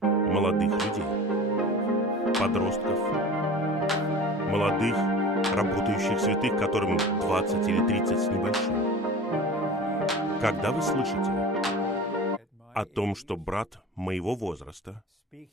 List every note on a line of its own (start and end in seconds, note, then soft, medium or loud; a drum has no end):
0.02 0.18 G#3 medium
0.02 0.20 G#3 medium
0.02 3.10 G#3 medium
0.02 3.10 C4 medium
0.02 0.20 D#4 medium
0.02 0.18 G4 medium
0.02 1.56 G4 medium
0.02 0.20 A#4 medium
0.02 4.64 A#4 medium
0.02 0.18 A#4 medium
0.02 0.20 C5 medium
0.02 0.19 C5 medium
0.02 0.20 G5 loud
0.22 0.30 G#3 medium
0.22 0.30 D#4 medium
0.22 0.30 A#4 medium
0.22 0.30 C5 medium
0.22 0.30 A#5 medium
0.32 0.47 G#3 medium
0.32 0.50 G#3 medium
0.32 0.50 D#4 medium
0.32 0.47 G4 medium
0.32 0.50 A#4 medium
0.32 0.47 A#4 medium
0.32 0.50 C5 medium
0.32 0.48 C5 medium
0.32 0.50 G5 medium
0.52 0.69 G#3 medium
0.52 0.69 D#4 medium
0.52 0.69 A#4 medium
0.52 0.69 C5 medium
0.52 0.69 G5 medium
0.70 0.97 G#3 medium
0.70 0.79 G#3 medium
0.70 0.79 D#4 medium
0.70 0.97 G4 medium
0.70 0.79 A#4 medium
0.70 0.98 A#4 medium
0.70 0.79 C5 medium
0.70 0.98 C5 loud
0.70 0.79 G#5 medium
0.81 0.98 G#3 medium
0.81 0.98 D#4 medium
0.81 0.98 A#4 medium
0.81 0.98 C5 medium
0.81 0.98 G5 medium
0.81 clap medium
0.99 1.09 G#3 medium
0.99 1.08 G#3 medium
0.99 1.08 D#4 medium
0.99 1.09 G4 medium
0.99 1.08 A#4 medium
0.99 1.10 A#4 medium
0.99 1.08 C5 medium
0.99 1.10 C5 medium
0.99 1.08 F5 medium
1.10 1.20 G#3 medium
1.10 1.20 D#4 medium
1.10 1.20 A#4 medium
1.10 1.20 C5 medium
1.10 1.20 G#5 medium
1.28 1.55 G#3 medium
1.28 1.46 G#3 medium
1.28 1.46 D#4 medium
1.28 1.56 G4 medium
1.28 1.46 A#4 medium
1.28 1.56 A#4 medium
1.28 1.46 C5 medium
1.28 1.56 C5 medium
1.28 1.46 G#5 medium
1.49 1.56 G#3 medium
1.49 1.56 D#4 medium
1.49 1.56 A#4 medium
1.49 1.56 C5 medium
1.49 1.56 A#5 medium
1.57 1.72 A#3 medium
1.57 1.75 A#3 medium
1.57 4.64 D#4 medium
1.57 1.75 F4 medium
1.57 1.73 G#4 medium
1.57 1.75 C5 medium
1.57 1.73 C5 medium
1.57 1.75 D#5 medium
1.57 1.73 D#5 medium
1.57 1.75 G#5 loud
1.77 1.85 A#3 medium
1.77 1.85 F4 medium
1.77 1.85 C5 medium
1.77 1.85 D#5 medium
1.77 1.85 C6 medium
1.87 2.02 A#3 medium
1.87 2.04 A#3 medium
1.87 2.04 F4 medium
1.87 2.02 G#4 medium
1.87 2.04 C5 medium
1.87 2.02 C5 medium
1.87 2.04 D#5 medium
1.87 2.03 D#5 medium
1.87 2.04 G#5 medium
2.07 2.24 A#3 medium
2.07 2.24 F4 medium
2.07 2.24 C5 medium
2.07 2.24 D#5 medium
2.07 2.24 G#5 medium
2.25 2.52 A#3 medium
2.25 2.34 A#3 medium
2.25 2.34 F4 medium
2.25 2.52 G#4 medium
2.25 2.34 C5 medium
2.25 2.53 C5 medium
2.25 2.34 D#5 medium
2.25 2.53 D#5 loud
2.25 2.34 A#5 medium
2.35 2.52 A#3 medium
2.35 2.52 F4 medium
2.35 2.52 C5 medium
2.35 2.52 D#5 medium
2.35 2.52 G#5 medium
2.35 clap medium
2.54 2.64 A#3 medium
2.54 2.62 A#3 medium
2.54 2.62 F4 medium
2.54 2.64 G#4 medium
2.54 2.62 C5 medium
2.54 2.65 C5 medium
2.54 2.62 D#5 medium
2.54 2.65 D#5 medium
2.54 2.62 G5 medium
2.65 2.75 A#3 medium
2.65 2.75 F4 medium
2.65 2.75 C5 medium
2.65 2.75 D#5 medium
2.65 2.75 A#5 medium
2.83 3.10 A#3 medium
2.83 3.01 A#3 medium
2.83 3.01 F4 medium
2.83 3.10 G#4 medium
2.83 3.01 C5 medium
2.83 3.11 C5 medium
2.83 3.01 D#5 medium
2.83 3.11 D#5 medium
2.83 3.01 A#5 medium
3.04 3.11 A#3 medium
3.04 3.11 F4 medium
3.04 3.11 C5 medium
3.04 3.11 D#5 medium
3.04 3.11 C6 medium
3.12 3.27 D#3 medium
3.12 3.30 D#3 medium
3.12 6.19 G3 medium
3.12 4.66 D4 medium
3.12 3.28 D#4 medium
3.12 3.30 D#4 medium
3.12 3.28 G4 medium
3.12 3.30 D5 medium
3.12 3.28 D5 loud
3.12 3.30 F5 medium
3.12 3.30 G5 loud
3.32 3.40 D#3 medium
3.32 3.40 D#4 medium
3.32 3.40 D5 medium
3.32 3.40 F5 medium
3.32 3.40 C6 medium
3.41 3.56 D#3 medium
3.41 3.59 D#3 medium
3.41 3.57 D#4 medium
3.41 3.59 D#4 medium
3.41 3.57 G4 medium
3.41 3.59 D5 medium
3.41 3.57 D5 medium
3.41 3.59 F5 medium
3.41 3.59 G5 medium
3.62 3.79 D#3 medium
3.62 3.79 D#4 medium
3.62 3.79 D5 medium
3.62 3.79 F5 medium
3.62 3.79 G5 medium
3.80 4.07 D#3 medium
3.80 3.89 D#3 medium
3.80 4.07 D#4 medium
3.80 3.89 D#4 medium
3.80 4.08 G4 medium
3.80 3.89 D5 medium
3.80 4.08 D5 loud
3.80 3.89 F5 medium
3.80 3.89 A#5 medium
3.90 4.07 D#3 medium
3.90 4.07 D#4 medium
3.90 4.07 D5 medium
3.90 4.07 F5 medium
3.90 4.07 G5 medium
3.90 clap medium
4.08 4.19 D#3 medium
4.08 4.17 D#3 medium
4.08 4.19 D#4 medium
4.08 4.17 D#4 medium
4.08 4.19 G4 medium
4.08 4.17 D5 medium
4.08 4.20 D5 medium
4.08 4.17 F5 medium
4.08 4.17 G5 medium
4.20 4.29 D#3 medium
4.20 4.29 D#4 medium
4.20 4.29 D5 medium
4.20 4.29 F5 medium
4.20 4.29 A#5 medium
4.38 4.65 D#3 medium
4.38 4.56 D#3 medium
4.38 4.65 D#4 medium
4.38 4.56 D#4 medium
4.38 4.65 G4 medium
4.38 4.56 D5 medium
4.38 4.66 D5 medium
4.38 4.56 F5 medium
4.38 4.56 A#5 medium
4.58 4.65 D#3 medium
4.58 4.65 D#4 medium
4.58 4.65 D5 medium
4.58 4.65 F5 medium
4.58 4.65 C6 medium
4.66 4.82 G3 medium
4.66 4.85 G3 medium
4.66 4.82 D4 medium
4.66 6.21 D4 medium
4.66 4.85 D4 medium
4.66 6.21 F4 medium
4.66 4.83 F4 medium
4.66 7.74 A#4 medium
4.66 4.85 A#4 medium
4.66 4.83 A#4 medium
4.66 4.85 F5 medium
4.66 4.85 G5 loud
4.87 4.95 G3 medium
4.87 4.95 D4 medium
4.87 4.95 A#4 medium
4.87 4.95 F5 medium
4.87 4.95 C6 medium
4.96 5.11 G3 medium
4.96 5.14 G3 medium
4.96 5.11 D4 medium
4.96 5.14 D4 medium
4.96 5.12 F4 medium
4.96 5.14 A#4 medium
4.96 5.12 A#4 medium
4.96 5.14 F5 medium
4.96 5.14 G5 medium
5.16 5.33 G3 medium
5.16 5.33 D4 medium
5.16 5.33 A#4 medium
5.16 5.33 F5 medium
5.16 5.33 G5 medium
5.35 5.62 G3 medium
5.35 5.44 G3 medium
5.35 5.62 D4 medium
5.35 5.44 D4 medium
5.35 5.62 F4 medium
5.35 5.44 A#4 medium
5.35 5.63 A#4 loud
5.35 5.44 F5 medium
5.35 5.44 A#5 medium
5.45 5.62 G3 medium
5.45 5.62 D4 medium
5.45 5.62 A#4 medium
5.45 5.62 F5 medium
5.45 5.62 G5 medium
5.45 clap medium
5.63 5.74 G3 medium
5.63 5.92 G3 medium
5.63 5.74 D4 medium
5.63 5.92 D4 medium
5.63 5.74 F4 medium
5.63 5.92 A#4 medium
5.63 5.75 A#4 medium
5.63 5.92 F5 medium
5.63 5.92 G5 loud
5.93 6.20 G3 medium
5.93 6.01 G3 medium
5.93 6.20 D4 medium
5.93 6.01 D4 medium
5.93 6.20 F4 medium
5.93 6.01 A#4 medium
5.93 6.21 A#4 medium
5.93 6.01 F5 medium
5.93 6.01 A#5 medium
6.03 6.20 G3 medium
6.03 6.20 D4 medium
6.03 6.20 A#4 medium
6.03 6.20 F5 medium
6.03 6.20 A#5 loud
6.21 6.37 G#3 medium
6.21 6.40 G#3 medium
6.21 9.29 G#3 medium
6.21 9.29 C4 medium
6.21 6.40 D#4 medium
6.21 6.37 G4 medium
6.21 7.76 G4 medium
6.21 6.37 A#4 medium
6.21 6.40 A#4 medium
6.21 6.40 C5 medium
6.21 6.38 C5 medium
6.21 6.40 G5 loud
6.42 6.50 G#3 medium
6.42 6.50 D#4 medium
6.42 6.50 A#4 medium
6.42 6.50 C5 medium
6.42 6.50 A#5 medium
6.51 6.66 G#3 medium
6.51 6.69 G#3 medium
6.51 6.69 D#4 medium
6.51 6.66 G4 medium
6.51 6.69 A#4 medium
6.51 6.67 A#4 medium
6.51 6.69 C5 medium
6.51 6.67 C5 medium
6.51 6.69 G5 medium
6.71 6.88 G#3 medium
6.71 6.88 D#4 medium
6.71 6.88 A#4 medium
6.71 6.88 C5 medium
6.71 6.88 G5 medium
6.90 7.16 G#3 medium
6.90 6.99 G#3 medium
6.90 6.99 D#4 medium
6.90 7.17 G4 medium
6.90 6.99 A#4 medium
6.90 7.17 A#4 medium
6.90 6.99 C5 medium
6.90 7.17 C5 loud
6.90 6.98 G#5 medium
7.00 7.17 G#3 medium
7.00 7.17 D#4 medium
7.00 7.17 A#4 medium
7.00 7.17 C5 medium
7.00 7.17 G5 medium
7.00 clap loud
7.18 7.28 G#3 medium
7.18 7.27 G#3 medium
7.18 7.27 D#4 medium
7.18 7.29 G4 medium
7.18 7.27 A#4 medium
7.18 7.29 A#4 medium
7.18 7.27 C5 medium
7.18 7.29 C5 medium
7.18 7.27 F5 medium
7.29 7.39 G#3 medium
7.29 7.39 D#4 medium
7.29 7.39 A#4 medium
7.29 7.39 C5 medium
7.29 7.39 G#5 medium
7.48 7.75 G#3 medium
7.48 7.66 G#3 medium
7.48 7.66 D#4 medium
7.48 7.75 G4 medium
7.48 7.66 A#4 medium
7.48 7.75 A#4 medium
7.48 7.66 C5 medium
7.48 7.76 C5 medium
7.48 7.66 G#5 medium
7.68 7.75 G#3 medium
7.68 7.75 D#4 medium
7.68 7.75 A#4 medium
7.68 7.75 C5 medium
7.68 7.75 A#5 medium
7.76 7.92 A#3 medium
7.76 7.94 A#3 medium
7.76 10.84 D#4 medium
7.76 7.94 F4 medium
7.76 7.92 G#4 medium
7.76 12.37 A#4 medium
7.76 7.94 C5 medium
7.76 7.92 C5 medium
7.76 7.94 D#5 medium
7.76 7.93 D#5 medium
7.76 7.94 G#5 loud
7.96 8.04 A#3 medium
7.96 8.04 F4 medium
7.96 8.04 C5 medium
7.96 8.04 D#5 medium
7.96 8.04 C6 medium
8.06 8.21 A#3 medium
8.06 8.24 A#3 medium
8.06 8.24 F4 medium
8.06 8.21 G#4 medium
8.06 8.24 C5 medium
8.06 8.21 C5 medium
8.06 8.24 D#5 medium
8.06 8.22 D#5 medium
8.06 8.24 G#5 medium
8.26 8.43 A#3 medium
8.26 8.43 F4 medium
8.26 8.43 C5 medium
8.26 8.43 D#5 medium
8.26 8.43 G#5 medium
8.44 8.71 A#3 medium
8.44 8.53 A#3 medium
8.44 8.53 F4 medium
8.44 8.72 G#4 medium
8.44 8.53 C5 medium
8.44 8.72 C5 medium
8.44 8.53 D#5 medium
8.44 8.72 D#5 loud
8.44 8.53 A#5 medium
8.55 8.72 A#3 medium
8.55 8.72 F4 medium
8.55 8.72 C5 medium
8.55 8.72 D#5 medium
8.55 8.72 G#5 medium
8.55 clap loud
8.73 8.83 A#3 medium
8.73 8.82 A#3 medium
8.73 8.82 F4 medium
8.73 8.84 G#4 medium
8.73 8.82 C5 medium
8.73 8.84 C5 medium
8.73 8.82 D#5 medium
8.73 8.84 D#5 medium
8.73 8.82 G5 medium
8.84 8.94 A#3 medium
8.84 8.94 F4 medium
8.84 8.94 C5 medium
8.84 8.94 D#5 medium
8.84 8.94 A#5 medium
9.03 9.29 A#3 medium
9.03 9.20 A#3 medium
9.03 9.20 F4 medium
9.03 9.30 G#4 medium
9.03 9.20 C5 medium
9.03 9.30 C5 medium
9.03 9.20 D#5 medium
9.03 9.30 D#5 medium
9.03 9.20 A#5 medium
9.23 9.30 A#3 medium
9.23 9.30 F4 medium
9.23 9.30 C5 medium
9.23 9.30 D#5 medium
9.23 9.30 C6 loud
9.31 9.47 D#3 medium
9.31 9.49 D#3 medium
9.31 12.37 G3 medium
9.31 10.85 D4 medium
9.31 9.47 D#4 medium
9.31 9.49 D#4 medium
9.31 9.47 G4 medium
9.31 9.49 D5 medium
9.31 9.48 D5 loud
9.31 9.49 F5 medium
9.31 9.49 G5 loud
9.51 9.59 D#3 medium
9.51 9.59 D#4 medium
9.51 9.59 D5 medium
9.51 9.59 F5 medium
9.51 9.59 C6 medium
9.61 9.76 D#3 medium
9.61 9.79 D#3 medium
9.61 9.76 D#4 medium
9.61 9.79 D#4 medium
9.61 9.76 G4 medium
9.61 9.79 D5 medium
9.61 9.77 D5 medium
9.61 9.79 F5 medium
9.61 9.79 G5 medium
9.81 9.98 D#3 medium
9.81 9.98 D#4 medium
9.81 9.98 D5 medium
9.81 9.98 F5 medium
9.81 9.98 G5 medium
9.99 10.26 D#3 medium
9.99 10.08 D#3 medium
9.99 10.26 D#4 medium
9.99 10.08 D#4 medium
9.99 10.27 G4 medium
9.99 10.08 D5 medium
9.99 10.27 D5 loud
9.99 10.08 F5 medium
9.99 10.08 A#5 medium
10.09 10.27 D#3 medium
10.09 10.27 D#4 medium
10.09 10.27 D5 medium
10.09 10.27 F5 medium
10.09 10.27 G5 medium
10.09 clap loud
10.28 10.38 D#3 medium
10.28 10.37 D#3 medium
10.28 10.39 D#4 medium
10.28 10.37 D#4 medium
10.28 10.39 G4 medium
10.28 10.37 D5 medium
10.28 10.39 D5 medium
10.28 10.37 F5 medium
10.28 10.37 G5 medium
10.39 10.49 D#3 medium
10.39 10.49 D#4 medium
10.39 10.49 D5 medium
10.39 10.49 F5 medium
10.39 10.49 A#5 medium
10.57 10.84 D#3 medium
10.57 10.75 D#3 medium
10.57 10.85 D#4 medium
10.57 10.75 D#4 medium
10.57 10.85 G4 medium
10.57 10.75 D5 medium
10.57 10.85 D5 medium
10.57 10.75 F5 medium
10.57 10.75 A#5 medium
10.78 10.85 D#3 medium
10.78 10.85 D#4 medium
10.78 10.85 D5 medium
10.78 10.85 F5 medium
10.78 10.85 C6 medium
10.86 11.01 G3 medium
10.86 11.04 G3 loud
10.86 11.02 D4 medium
10.86 11.04 D4 medium
10.86 12.37 D4 medium
10.86 12.37 F4 medium
10.86 11.02 F4 medium
10.86 11.04 A#4 medium
10.86 11.02 A#4 medium
10.86 11.04 F5 medium
10.86 11.04 G5 loud
11.06 11.14 G3 medium
11.06 11.14 D4 medium
11.06 11.14 A#4 medium
11.06 11.14 F5 medium
11.06 11.14 C6 medium
11.15 11.30 G3 medium
11.15 11.34 G3 medium
11.15 11.31 D4 medium
11.15 11.33 D4 medium
11.15 11.31 F4 medium
11.15 11.33 A#4 medium
11.15 11.31 A#4 medium
11.15 11.33 F5 medium
11.15 11.34 G5 medium
11.36 11.53 G3 medium
11.36 11.53 D4 medium
11.36 11.53 A#4 medium
11.36 11.53 F5 medium
11.36 11.53 G5 medium
11.54 11.81 G3 medium
11.54 11.63 G3 medium
11.54 11.81 D4 medium
11.54 11.63 D4 medium
11.54 11.82 F4 medium
11.54 11.63 A#4 medium
11.54 11.82 A#4 loud
11.54 11.63 F5 medium
11.54 11.63 A#5 medium
11.64 11.81 G3 medium
11.64 11.81 D4 medium
11.64 11.81 A#4 medium
11.64 11.81 F5 medium
11.64 11.81 G5 medium
11.64 clap loud
11.83 11.93 G3 medium
11.83 11.92 G3 medium
11.83 11.93 D4 medium
11.83 11.92 D4 medium
11.83 11.94 F4 medium
11.83 11.92 A#4 medium
11.83 11.94 A#4 medium
11.83 11.92 F5 medium
11.83 11.92 G5 medium
11.94 12.04 G3 medium
11.94 12.04 D4 medium
11.94 12.04 A#4 medium
11.94 12.04 F5 medium
11.94 12.04 A#5 medium
12.12 12.37 G3 medium
12.12 12.30 G3 medium
12.12 12.37 D4 medium
12.12 12.30 D4 medium
12.12 12.37 F4 medium
12.12 12.30 A#4 medium
12.12 12.37 A#4 medium
12.12 12.30 F5 medium
12.12 12.30 A#5 medium
12.33 12.37 G3 medium
12.33 12.37 D4 medium
12.33 12.37 A#4 medium
12.33 12.37 F5 medium
12.33 12.37 C6 medium